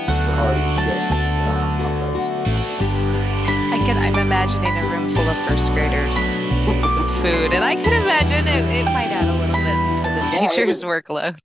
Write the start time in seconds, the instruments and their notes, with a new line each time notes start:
0.08 fingered electric bass D2, steel-string acoustic guitar D3 F#3 A3 B3 F#4, overdriven electric guitar D4, mandolin F#5
0.42 steel-string acoustic guitar A3 B3 F#4
0.76 steel-string acoustic guitar D3 F#3 A3 B3 F#4, mandolin A5
1.10 fingered electric bass D2, steel-string acoustic guitar A3 B3 F#4, mandolin A5
1.45 steel-string acoustic guitar F#3 A3 B3 F#4
1.79 steel-string acoustic guitar A3 B3 F#4
2.13 steel-string acoustic guitar D3 F#3 A3 B3 F#4
2.46 fingered electric bass A1, overdriven electric guitar D3 D4, steel-string acoustic guitar A3 B3 F#4
2.80 fingered electric bass G1, steel-string acoustic guitar G2 D3 G3 B3 D4 G4
3.13 steel-string acoustic guitar G3 B3 D4 G4
3.47 steel-string acoustic guitar G2 D3 G3 B3 D4 G4, mandolin B5
3.81 fingered electric bass G1, steel-string acoustic guitar G3 B3 D4 G4
4.13 steel-string acoustic guitar G3 B3 D4 G4, mandolin D6
4.47 steel-string acoustic guitar G3 B3 D4 G4
4.65 mandolin B5
4.81 steel-string acoustic guitar G2 D3 G3 B3 D4 G4
5.16 fingered electric bass A1, overdriven electric guitar G2 D3, steel-string acoustic guitar G3 B3 D4 G4, mandolin A5
5.49 fingered electric bass B1, steel-string acoustic guitar B2 F#3 A3 D4 F#4, overdriven electric guitar B3
5.82 steel-string acoustic guitar A3 D4 F#4
6.16 steel-string acoustic guitar B2 F#3 A3 D4 F#4, mandolin B5
6.50 fingered electric bass B1, steel-string acoustic guitar A3 D4 F#4
6.83 steel-string acoustic guitar F#3 A3 D4 F#4, mandolin D6
7.17 steel-string acoustic guitar A3 D4 F#4
7.33 mandolin C6
7.52 steel-string acoustic guitar B2 F#3 A3 D4 F#4
7.84 overdriven electric guitar E2 B2 B3, fingered electric bass E2, steel-string acoustic guitar E3 G3 D4 E4, mandolin B5
8.20 steel-string acoustic guitar E2 B2 E3 G3 D4 E4, fingered electric bass E2
8.53 steel-string acoustic guitar E3 G3 D4 E4
8.87 steel-string acoustic guitar E2 B2 E3 G3 D4 E4, mandolin G5
9.20 fingered electric bass E2, steel-string acoustic guitar E3 G3 D4 E4
9.53 steel-string acoustic guitar E3 G3 D4 E4, mandolin B5
9.87 steel-string acoustic guitar E3 G3 D4 E4
10.04 mandolin A5
10.21 steel-string acoustic guitar E2 B2 E3 G3 D4 E4, overdriven electric guitar B3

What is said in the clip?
that already exists um, of breakfast in the classroom. I can. I'm imagining a room full of first graders with food, and I can imagine it. It might add a little bit to the teacher's yeah, was, workload.